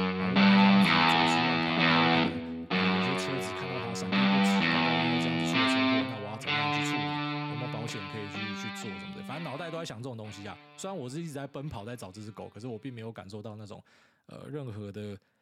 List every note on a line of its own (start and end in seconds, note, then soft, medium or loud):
0.00 0.36 F#2 loud
0.36 0.82 G2 loud
0.83 1.76 E2 loud
1.77 2.23 E2 loud
2.25 2.62 E2 medium
2.71 4.11 F#2 loud
4.12 4.58 G2 medium
4.60 5.53 E2 loud
5.54 5.99 C3 loud
6.01 6.39 C3 medium
6.47 7.87 D3 loud
7.89 8.35 D3 medium
8.35 8.81 G3 loud
8.83 9.29 G3 medium
9.30 9.76 C3 loud
9.77 10.15 C3 medium
10.24 11.64 D3 loud
11.67 12.12 D3 medium
12.13 12.58 G3 medium
12.59 13.05 G3 medium